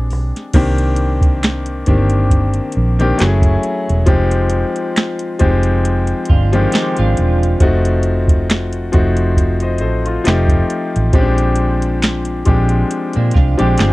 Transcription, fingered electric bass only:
0.00 0.12 A#1 medium
0.12 0.31 B1 medium
0.55 1.83 C2 medium
1.89 2.59 G1 medium
2.77 3.11 A#1 medium
3.21 3.56 F#1 loud
3.90 4.05 E1 medium
4.08 4.63 F1 medium
5.42 6.12 F1 medium
6.31 6.65 G1 medium
6.99 7.14 G#1 medium
7.19 7.53 E1 medium
7.62 8.89 F1 medium
8.95 9.83 F1 medium
9.83 10.18 A1 loud
10.27 10.62 F1 medium
10.96 11.11 A1 medium
11.14 12.42 A#1 medium
12.48 12.82 A#1 loud
13.17 13.31 A#2 medium
13.37 13.55 C2 medium
13.60 13.75 A#1 medium
13.80 13.93 G1 loud

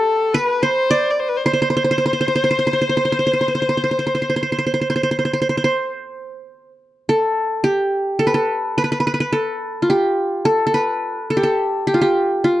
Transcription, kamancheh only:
0.00 0.36 A4 medium
0.34 0.64 B4 loud
0.63 1.12 C5 medium
1.11 1.21 D5 medium
1.20 1.30 C5 medium
1.29 1.38 B4 medium
1.37 1.45 C5 medium
1.46 5.91 C5 medium

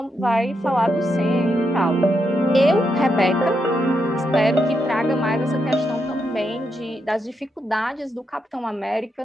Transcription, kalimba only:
0.64 0.86 C5 medium
0.88 1.99 D5 medium
2.03 2.46 D5 loud
3.41 3.63 C5 medium
3.65 3.86 A#4 medium
4.34 4.56 D5 medium
4.57 5.68 D#5 medium
5.73 6.16 D#5 medium
7.10 7.32 D5 medium
7.34 7.56 C5 medium

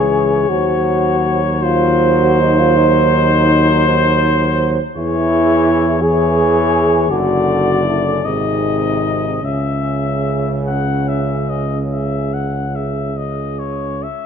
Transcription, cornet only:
0.00 1.65 C#5 medium
1.63 4.79 C5 medium
4.96 5.98 C#5 medium
6.03 7.08 C#5 medium
7.11 8.26 D5 medium
8.25 9.46 D#5 medium
9.45 10.59 E5 soft
10.67 11.10 F#5 medium
11.08 11.51 E5 soft
11.49 11.79 D#5 soft
11.91 12.35 E5 soft
12.34 12.77 F#5 soft
12.75 13.19 E5 soft
13.17 13.60 D#5 soft
13.59 14.04 C#5 soft
14.03 14.25 E5 soft

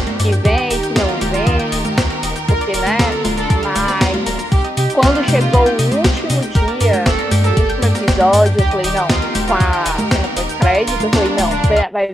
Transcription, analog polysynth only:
0.45 0.61 G4 loud
0.71 0.86 G4 medium
0.96 1.20 F4 loud
1.34 1.58 F4 loud
2.49 2.64 A#4 loud
2.74 2.90 A#4 medium
2.99 3.23 A4 loud
3.38 3.61 A4 loud
4.52 4.68 G4 loud
4.77 4.93 G4 medium
5.03 5.26 F4 loud
5.41 5.64 F4 loud
6.55 6.71 A#4 loud
6.81 6.96 A#4 medium
7.06 7.30 A4 loud
7.44 7.68 A4 loud
8.59 8.74 G4 loud
8.84 9.00 G4 medium
9.10 9.33 F4 loud
9.48 9.71 F4 loud
10.62 10.78 F4 loud
10.88 11.03 F4 medium
11.13 11.36 D4 loud
11.51 11.75 D4 loud

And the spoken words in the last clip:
que vem, que não vem, porque, né? Mas quando chegou o último dia, o último episódio, eu falei, não, com a cena pós-crédito, eu falei, não, vai